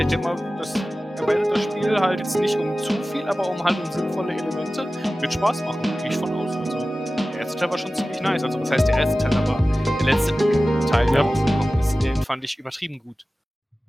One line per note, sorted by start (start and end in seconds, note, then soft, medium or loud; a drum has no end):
0.00 0.14 F#1 loud
0.00 0.18 D#3 medium
0.00 0.22 G#3 medium
0.00 0.21 A#3 medium
0.00 0.23 B3 medium
0.00 0.23 C#4 medium
0.00 0.24 F#4 loud
0.00 0.19 C#5 medium
0.00 0.20 A#5 medium
0.00 0.20 B5 medium
0.00 0.20 D#6 medium
0.00 0.23 G#6 medium
0.09 open hi-hat soft
0.09 shaker medium
0.18 1.77 D#3 medium
0.18 1.79 G#3 medium
0.18 4.19 G#3 medium
0.18 1.79 A#3 medium
0.18 4.19 D#4 medium
0.18 4.20 C5 medium
0.18 4.19 G5 medium
0.22 1.80 C4 medium
0.22 8.77 D#4 medium
0.22 4.20 A#4 medium
0.22 8.77 D#5 medium
0.22 1.81 G5 medium
0.22 shaker soft
0.37 shaker soft
0.63 shaker medium
0.75 snare medium
0.75 shaker soft
0.91 shaker soft
1.17 shaker medium
1.22 1.27 A#4 medium
1.28 2.33 G#4 loud
1.28 shaker soft
1.44 shaker soft
1.56 snare medium
1.71 shaker medium
1.80 2.31 D#3 medium
1.80 2.32 G#3 medium
1.80 2.33 A#3 medium
1.80 2.33 C4 medium
1.80 2.34 G5 medium
1.80 shaker soft
1.98 shaker soft
2.24 shaker medium
2.32 3.92 D#3 medium
2.32 3.92 G#3 medium
2.32 3.93 A#3 medium
2.32 4.19 G#4 medium
2.37 3.94 C4 medium
2.37 3.95 G5 medium
2.37 shaker medium
2.52 shaker soft
2.78 shaker medium
2.90 snare medium
2.90 shaker medium
3.05 shaker soft
3.31 shaker medium
3.43 shaker soft
3.58 shaker soft
3.69 snare medium
3.85 shaker medium
3.94 4.45 E3 medium
3.94 4.47 G#3 medium
3.94 4.47 B3 medium
3.94 4.48 D#4 medium
3.94 shaker soft
3.99 4.48 F#4 medium
4.12 shaker soft
4.23 6.62 E3 medium
4.23 6.62 G#4 medium
4.23 6.62 B4 medium
4.23 6.62 D#5 medium
4.23 6.62 F#5 medium
4.38 shaker medium
4.46 6.06 E3 medium
4.46 6.07 G#3 medium
4.46 6.08 B3 medium
4.51 6.08 D#4 medium
4.51 6.09 F#4 medium
4.51 shaker medium
4.66 shaker soft
4.93 shaker medium
5.04 snare medium
5.04 shaker medium
5.19 shaker soft
5.46 shaker medium
5.58 shaker soft
5.72 shaker soft
5.84 snare medium
5.99 shaker medium
6.09 6.61 E3 medium
6.09 6.61 G#3 medium
6.09 6.61 B3 medium
6.09 6.62 D#4 medium
6.09 6.62 F#4 medium
6.09 shaker soft
6.26 shaker soft
6.52 shaker medium
6.61 8.20 D#3 medium
6.61 8.21 A#3 medium
6.61 8.22 B3 medium
6.61 8.76 D#4 medium
6.61 8.76 A#4 medium
6.61 8.76 C#5 medium
6.61 8.76 F#5 medium
6.65 8.23 C#4 medium
6.65 8.24 F#4 medium
6.65 shaker medium
6.80 shaker soft
7.06 shaker medium
7.18 snare medium
7.18 shaker medium
7.33 shaker soft
7.60 shaker medium
7.72 shaker soft
7.86 shaker soft
7.98 snare medium
8.14 shaker medium
8.23 8.75 D#3 medium
8.23 8.75 A#3 medium
8.23 8.76 B3 medium
8.23 8.76 C#4 medium
8.23 8.77 F#4 medium
8.23 shaker medium
8.40 shaker soft
8.66 shaker medium
8.76 9.11 G#1 medium
8.76 10.35 D#3 medium
8.76 10.36 G#3 medium
8.76 10.37 A#3 medium
8.76 12.24 D#4 medium
8.76 12.24 A#4 medium
8.76 12.24 D#5 medium
8.76 9.55 D#5 loud
8.76 12.24 G5 medium
8.76 12.24 C6 medium
8.76 kick loud
8.76 open hi-hat medium
8.76 shaker medium
8.82 10.38 C4 medium
8.82 10.39 G4 medium
8.93 open hi-hat soft
8.93 low woodblock medium
8.93 shaker soft
9.20 9.51 G#1 medium
9.20 shaker medium
9.32 snare medium
9.32 open hi-hat medium
9.32 shaker medium
9.46 open hi-hat soft
9.46 shaker soft
9.59 9.91 G#1 medium
9.59 kick loud
9.74 shaker medium
9.85 10.14 C5 loud
9.85 open hi-hat medium
9.85 shaker medium
10.00 10.32 G#1 medium
10.00 open hi-hat soft
10.00 shaker soft
10.12 10.40 A#4 loud
10.12 kick medium
10.12 snare medium
10.12 low woodblock medium
10.27 open hi-hat soft
10.27 shaker medium
10.37 10.88 D#3 medium
10.37 10.89 G#3 medium
10.37 10.90 A#3 medium
10.37 10.90 C4 medium
10.37 10.66 G#4 loud
10.37 open hi-hat medium
10.37 shaker medium
10.41 10.91 G4 loud
10.54 10.85 D#2 medium
10.54 open hi-hat soft
10.54 shaker soft
10.67 10.91 A#4 medium
10.81 shaker medium
10.89 11.25 G#1 medium
10.89 12.24 D#3 medium
10.89 12.24 G#3 medium
10.89 12.24 A#3 medium
10.89 kick loud
10.89 open hi-hat medium
10.94 12.24 C4 medium
10.94 12.24 G4 medium
10.94 11.18 A#4 medium
10.94 shaker medium
11.08 open hi-hat soft
11.08 low woodblock medium
11.08 shaker soft
11.21 11.96 G4 medium
11.34 11.66 G#1 medium
11.34 shaker medium
11.47 snare medium
11.47 open hi-hat medium
11.47 shaker medium
11.62 open hi-hat soft
11.62 shaker soft
11.73 12.06 G#1 medium
11.73 kick loud
11.89 shaker medium
12.00 kick medium
12.00 open hi-hat medium
12.00 shaker medium
12.15 12.24 G#1 medium
12.15 open hi-hat soft
12.15 shaker soft